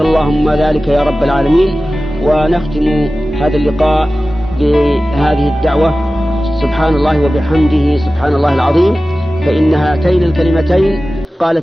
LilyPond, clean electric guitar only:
\new Staff \with { instrumentName = "Clean electric guitar" } { \time 4/4 \key d \major \tempo 4 = 64 fis'4 e'8 fis'8 d'4 d'8 cis'8 | fis'4 e'8 g'8 e'4 e'8 d'8 | fis'4 e'8 fis'8 d'4 d'8 cis'8 | }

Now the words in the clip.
اللهم ذلك يا رب العالمين. ونختم هذا اللقاء بهذه الدعوة. سبحان الله وبحمده سبحان الله العظيم. فإن هاتين الكلمتين قال